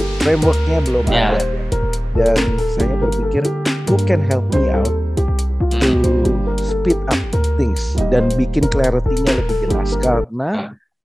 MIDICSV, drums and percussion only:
0, 0, Header, 1, 2, 480
1, 0, Start_track
1, 0, Key_signature, -2, "minor"
1, 0, Tempo, 431655
1, 1192, Time_signature, 4, 2, 24, 8
1, 11394, End_track
2, 0, Start_track
2, 0, Title_t, "Drums"
2, 229, Note_on_c, 9, 42, 86
2, 231, Note_on_c, 9, 38, 105
2, 234, Note_on_c, 9, 39, 80
2, 340, Note_off_c, 9, 42, 0
2, 342, Note_off_c, 9, 38, 0
2, 345, Note_off_c, 9, 39, 0
2, 467, Note_on_c, 9, 42, 79
2, 578, Note_off_c, 9, 42, 0
2, 592, Note_on_c, 9, 42, 74
2, 703, Note_off_c, 9, 42, 0
2, 954, Note_on_c, 9, 42, 75
2, 1065, Note_off_c, 9, 42, 0
2, 1190, Note_on_c, 9, 42, 73
2, 1301, Note_off_c, 9, 42, 0
2, 1554, Note_on_c, 9, 42, 82
2, 1665, Note_off_c, 9, 42, 0
2, 1912, Note_on_c, 9, 42, 71
2, 2023, Note_off_c, 9, 42, 0
2, 2149, Note_on_c, 9, 42, 89
2, 2261, Note_off_c, 9, 42, 0
2, 2512, Note_on_c, 9, 42, 68
2, 2624, Note_off_c, 9, 42, 0
2, 2631, Note_on_c, 9, 38, 122
2, 2633, Note_on_c, 9, 39, 104
2, 2742, Note_off_c, 9, 38, 0
2, 2745, Note_off_c, 9, 39, 0
2, 2874, Note_on_c, 9, 46, 58
2, 2985, Note_off_c, 9, 46, 0
2, 3111, Note_on_c, 9, 42, 76
2, 3222, Note_off_c, 9, 42, 0
2, 3474, Note_on_c, 9, 42, 85
2, 3585, Note_off_c, 9, 42, 0
2, 3832, Note_on_c, 9, 42, 73
2, 3943, Note_off_c, 9, 42, 0
2, 4069, Note_on_c, 9, 42, 85
2, 4071, Note_on_c, 9, 38, 103
2, 4074, Note_on_c, 9, 39, 86
2, 4180, Note_off_c, 9, 42, 0
2, 4182, Note_off_c, 9, 38, 0
2, 4185, Note_off_c, 9, 39, 0
2, 4307, Note_on_c, 9, 42, 80
2, 4419, Note_off_c, 9, 42, 0
2, 4433, Note_on_c, 9, 42, 77
2, 4544, Note_off_c, 9, 42, 0
2, 4793, Note_on_c, 9, 42, 74
2, 4904, Note_off_c, 9, 42, 0
2, 5030, Note_on_c, 9, 42, 75
2, 5141, Note_off_c, 9, 42, 0
2, 5395, Note_on_c, 9, 42, 84
2, 5506, Note_off_c, 9, 42, 0
2, 5754, Note_on_c, 9, 42, 72
2, 5865, Note_off_c, 9, 42, 0
2, 5991, Note_on_c, 9, 42, 87
2, 6102, Note_off_c, 9, 42, 0
2, 6353, Note_on_c, 9, 42, 70
2, 6465, Note_off_c, 9, 42, 0
2, 6472, Note_on_c, 9, 38, 124
2, 6475, Note_on_c, 9, 39, 100
2, 6583, Note_off_c, 9, 38, 0
2, 6586, Note_off_c, 9, 39, 0
2, 6715, Note_on_c, 9, 42, 80
2, 6826, Note_off_c, 9, 42, 0
2, 6952, Note_on_c, 9, 42, 73
2, 7063, Note_off_c, 9, 42, 0
2, 7316, Note_on_c, 9, 42, 82
2, 7427, Note_off_c, 9, 42, 0
2, 7674, Note_on_c, 9, 42, 70
2, 7785, Note_off_c, 9, 42, 0
2, 7910, Note_on_c, 9, 42, 86
2, 7912, Note_on_c, 9, 38, 106
2, 7915, Note_on_c, 9, 39, 84
2, 8021, Note_off_c, 9, 42, 0
2, 8023, Note_off_c, 9, 38, 0
2, 8026, Note_off_c, 9, 39, 0
2, 8148, Note_on_c, 9, 42, 78
2, 8259, Note_off_c, 9, 42, 0
2, 8273, Note_on_c, 9, 42, 74
2, 8384, Note_off_c, 9, 42, 0
2, 8634, Note_on_c, 9, 42, 73
2, 8746, Note_off_c, 9, 42, 0
2, 8871, Note_on_c, 9, 42, 74
2, 8982, Note_off_c, 9, 42, 0
2, 9235, Note_on_c, 9, 42, 82
2, 9346, Note_off_c, 9, 42, 0
2, 9593, Note_on_c, 9, 42, 73
2, 9704, Note_off_c, 9, 42, 0
2, 9830, Note_on_c, 9, 42, 89
2, 9941, Note_off_c, 9, 42, 0
2, 10194, Note_on_c, 9, 42, 68
2, 10305, Note_off_c, 9, 42, 0
2, 10311, Note_on_c, 9, 38, 119
2, 10314, Note_on_c, 9, 39, 102
2, 10423, Note_off_c, 9, 38, 0
2, 10425, Note_off_c, 9, 39, 0
2, 10554, Note_on_c, 9, 46, 57
2, 10665, Note_off_c, 9, 46, 0
2, 10791, Note_on_c, 9, 42, 74
2, 10902, Note_off_c, 9, 42, 0
2, 11155, Note_on_c, 9, 42, 86
2, 11266, Note_off_c, 9, 42, 0
2, 11394, End_track
0, 0, End_of_file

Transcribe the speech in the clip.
Frameworknya belum yeah. ada ya. Dan saya berpikir who can help me out hmm. to speed up things dan bikin clarity-nya lebih jelas karena hmm.